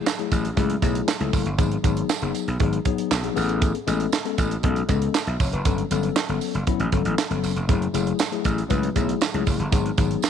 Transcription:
0.06 snare, clap, tambourine
0.19 F#3 A3 E4 G#4, closed hi-hat
0.32 A1, kick, closed hi-hat, tambourine
0.45 closed hi-hat
0.56 C#2 F#3 A3 E4 G#4, kick, closed hi-hat, tambourine
0.70 closed hi-hat
0.82 B1 F#3 A3 E4 G#4, kick, closed hi-hat, tambourine
0.95 closed hi-hat
1.08 snare, clap, tambourine
1.20 C#2 F#3 A3 E4 A4, closed hi-hat
1.33 F#1, kick, open hi-hat, tambourine
1.46 G1, closed hi-hat
1.58 G#1 F#3 B3 D#4 G#4, kick, closed hi-hat, tambourine
1.72 closed hi-hat
1.84 G#1 F#3 B3 D#4 G#4, kick, closed hi-hat, tambourine
1.97 closed hi-hat
2.09 snare, clap, tambourine
2.22 F#1 F#3 B3 D#4 G#4, closed hi-hat
2.35 closed hi-hat, tambourine
2.48 B1, closed hi-hat
2.60 G#1 F#3 B3 D#4 G#4, kick, closed hi-hat
2.73 closed hi-hat
2.85 F#3 B3 D#4 G#4, kick, closed hi-hat
2.98 closed hi-hat
3.11 B1, snare, clap, tambourine
3.23 F#3 B3 D#4 G#4, closed hi-hat
3.36 A1 B3 C#4 G#4 A4, open hi-hat, tambourine
3.49 closed hi-hat
3.62 kick, closed hi-hat, tambourine
3.75 closed hi-hat
3.87 A1 G#3 B3 C#4 A4, closed hi-hat, tambourine
4.00 closed hi-hat
4.12 snare, clap, tambourine
4.25 G#3 B3 C#4 A4, closed hi-hat
4.38 A1, kick, closed hi-hat, tambourine
4.51 closed hi-hat
4.63 B1 G#3 B3 C#4 A4, kick, closed hi-hat
4.76 closed hi-hat
4.88 C#2 G#3 B3 C#4 A4, kick, closed hi-hat, tambourine
5.02 closed hi-hat
5.15 snare, clap, tambourine
5.27 B1 E5, closed hi-hat
5.40 F1 C#5, kick, open hi-hat, tambourine
5.53 F#1 B4, closed hi-hat
5.65 G1 F#3 B3 C#4 A4, kick, closed hi-hat, tambourine
5.78 closed hi-hat
5.91 G1 F#3 B3 C#4 A4, closed hi-hat, tambourine
6.03 closed hi-hat
6.16 snare, clap, tambourine
6.29 G1 F#3 B3 C#4 A4, closed hi-hat
6.41 open hi-hat, tambourine
6.55 F#1, closed hi-hat
6.67 F#3 B3 C#4 E4, kick, closed hi-hat
6.80 A1, closed hi-hat
6.92 G1 F#3 B3 C#4 A4, kick, closed hi-hat
7.05 A1, closed hi-hat
7.18 snare, clap, tambourine
7.30 G1 F#3 B3 C#4 A4, closed hi-hat
7.43 F#1, open hi-hat, tambourine
7.56 F1, closed hi-hat
7.68 F#1 F#3 A3 E4 G#4, kick, closed hi-hat, tambourine
7.82 closed hi-hat
7.94 F#1 F#3 A3 E4 G#4, closed hi-hat, tambourine
8.07 closed hi-hat
8.19 snare, clap, tambourine
8.32 F#3 A3 E4 G#4, closed hi-hat
8.44 A1, kick, closed hi-hat, tambourine
8.58 closed hi-hat
8.69 C#2 F#3 A3 E4 B4, kick, closed hi-hat, tambourine
8.83 closed hi-hat
8.96 B1 F#3 A3 E4 G#4, kick, closed hi-hat, tambourine
9.09 closed hi-hat
9.21 snare, clap, tambourine
9.34 C#2 F#3 A3 E4 G#4, closed hi-hat
9.47 F#1, kick, open hi-hat, tambourine
9.59 G1, closed hi-hat
9.72 G#1 F#3 B3 D#4 G#4, kick, closed hi-hat, tambourine
9.86 closed hi-hat
9.97 G#1 F#3 B3 D#4 G#4, kick, closed hi-hat, tambourine
10.11 closed hi-hat
10.22 snare, clap, tambourine

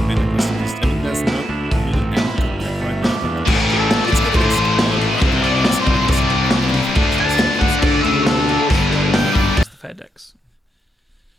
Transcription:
Already playing: A1 A2 A3
0.17 C4, kick
0.38 E4, snare, open hi-hat
0.61 B3
0.83 D2 D3, kick, open hi-hat
1.05 A3
1.27 E4, snare, open hi-hat
1.49 D2 D4
1.71 A1 A2, kick, open hi-hat
1.93 C4, kick
2.14 E4, snare, open hi-hat
2.36 G1 G3, kick
2.59 G3, open hi-hat
2.81 A3
3.03 G4, snare, open hi-hat
3.23 E2 D4
3.46 A1 A2 E3 A3, kick, crash
3.70 A4, crash
3.91 snare, crash
4.04 D5
4.11 A1 A2 E3 A3, kick, crash
4.34 A2 C5, kick, crash
4.57 A1, crash
4.79 snare, crash
5.01 crash
5.19 C2 C3 G3, kick, crash
5.23 C4
5.43 D5, crash
5.65 snare, crash
5.81 C4 C5
5.86 C2 C3 G3, kick, crash
6.08 C2 D5, kick, crash
6.30 crash
6.51 snare, crash
6.74 crash
6.94 D2 D3 A3, kick, crash
6.98 D4
7.18 A5, crash
7.39 snare, crash
7.59 D2 D3 A3 D4 F#5, kick, crash
7.79 D3 D5, crash
7.83 kick
8.01 D2 E5, crash
8.23 A4, snare, crash
8.49 crash
8.68 G1 G2 D3 G3, kick, crash
8.92 crash
9.14 G5, snare, crash
9.33 G1 G2 D3 G3 D5, kick, crash
9.57 G1 D5, kick, crash

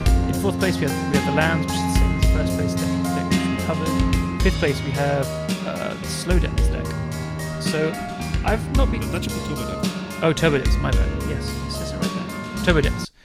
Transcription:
Already playing: D#3 C4
0.04 F2 C4 F4 G#4 F5, kick, closed hi-hat
0.32 C5, closed hi-hat
0.59 G#3, closed hi-hat
0.87 C4 A#4 G5, closed hi-hat
1.13 F2 G#4 G#5, snare, closed hi-hat
1.41 F2 C4 C5, closed hi-hat
1.68 F2 G#3 G#5, closed hi-hat
1.95 G#4 D#5, kick, closed hi-hat
2.22 F2 D#5, kick, closed hi-hat
2.49 C5, closed hi-hat
2.77 G#3, closed hi-hat
3.04 C4 D#5 F5, closed hi-hat
3.30 F2 G#4 D#5, snare, closed hi-hat
3.58 F2 C4 C5, closed hi-hat
3.73 snare
3.85 F2 G#3 C5, closed hi-hat
4.00 kick
4.13 G#4, kick, closed hi-hat
4.40 D#2 C#3 D#3 A#3 D#4 G4 C#5 C6, kick, crash
4.67 A#3, closed hi-hat
4.94 C#4 A#4 C#5, closed hi-hat
5.22 D#3 D#5, closed hi-hat
5.48 A#3 C#5, snare, closed hi-hat
5.76 C#4, closed hi-hat
5.90 snare
6.02 D#2 A#3 C5, closed hi-hat
6.30 D#2 C#4, kick, closed hi-hat
6.56 D#2 D#3 A#4 C#5, kick, closed hi-hat
6.84 A#3 C6, closed hi-hat
7.12 C#4, closed hi-hat
7.39 D#3 C#5 D#5, closed hi-hat
7.66 A#3 D#5, snare, closed hi-hat
7.92 C#4 D#5 F5, closed hi-hat
8.08 snare
8.20 D#2 A#3 G5, closed hi-hat
8.34 kick
8.47 D#2 C#4 C#5, kick, closed hi-hat
8.74 C#2 C#3 F4 G#4 C#5 C6, kick, closed hi-hat
9.02 A#3, closed hi-hat
9.29 F4 A#4, closed hi-hat
9.56 F3 D#5, closed hi-hat
9.83 A#3 C#5, snare, closed hi-hat
10.10 F4, closed hi-hat
10.37 C#2 A#3 C5, closed hi-hat
10.65 C#2 F4, kick, closed hi-hat
10.90 C#2 C#3 A#4 C#5, kick, closed hi-hat
11.19 A#3 C6, closed hi-hat
11.47 F4, closed hi-hat
11.73 F3 C#5 D#5, closed hi-hat
12.01 A#3 C#5, snare, closed hi-hat
12.28 F4 D#5, closed hi-hat
12.43 snare
12.55 C#2 A#3, closed hi-hat
12.70 kick
12.82 A#1 F4 C#5, kick, closed hi-hat

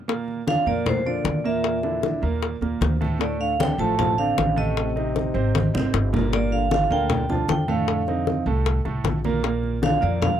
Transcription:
0.08 A#2 A#3 A#4, high bongo, high conga
0.28 high conga
0.47 D3 D4 F4 F5, high bongo, high conga
0.66 F2 A#2 A#3 A#4 D5, high conga
0.86 A2 C5, high bongo, high conga, low conga
1.05 A#2 D3 D4 F4 D5, high conga
1.25 E2, high bongo, low bongo, high conga
1.44 A#2 A#3 A#4 E5
1.64 high bongo, high conga
1.83 D3 D4 E4, high bongo, high conga
2.03 D3 D4 E4, high bongo, high conga
2.22 D#2 A#2 A#3 A#4
2.42 high bongo, high conga
2.61 D#2 A#2 A#3 A#4, high bongo, high conga
2.81 D2, high bongo, low bongo, high conga
3.01 A2 A3 A4, high bongo, high conga
3.19 A2 A3 A4 D5, high bongo, high conga
3.40 D3 F5, high conga
3.59 C3 D3 C4 D4 G5, high bongo, high conga
3.78 A1 A2 F3 A3 A4 A5, high conga
3.98 F3 A5, high bongo, high conga, low conga
4.18 C3 D3 C4 D4 F5, high conga
4.38 A1, high bongo, low bongo, high conga
4.56 A2 C3 A3 A4 D#5, high conga
4.77 high bongo, high conga
4.96 C3 C4 D#4, high bongo, high conga
5.15 C3 C4 D#4, high bongo, high conga
5.34 G#1 C3 C4 C5
5.55 high bongo, high conga
5.74 G#1 C3 C4 C5, high bongo, low conga
5.94 G1, high bongo, low bongo
6.13 A#2 A#3 A#4, high bongo, low conga
6.32 A#2 A#3 A#4 D5, high bongo, high conga
6.52 D3 F5, high conga
6.71 D3 D4 F4 F5, high bongo, high conga
6.82 D3 F5
6.90 D2 A#2 D3 A#3 A#4 G5, high conga
7.10 high bongo, high conga, low conga
7.29 D3 F3 D4 F4 A5, high conga, low conga
7.48 F2 D3 G5, high bongo, low bongo, high conga
7.68 A2 D3 A3 A4 F5, high conga
7.88 high bongo, high conga
8.07 C3 C4 D#4, high bongo, high conga
8.26 C3 C4 D#4, high bongo, high conga
8.46 C2 A2 A3 A4
8.66 high bongo, high conga
8.85 C2 A2 A3 A4, high bongo, high conga
9.04 A#1, high bongo, low bongo, high conga
9.24 A#2 A#3 A#4, high bongo, high conga
9.43 A#2 A#3 A#4, high bongo, high conga
9.63 high conga
9.82 D3 D4 F4 F5, high bongo, high conga
10.01 F2 A#2 A#3 A#4 D5, high conga
10.22 D3 F5, high bongo, high conga, low conga

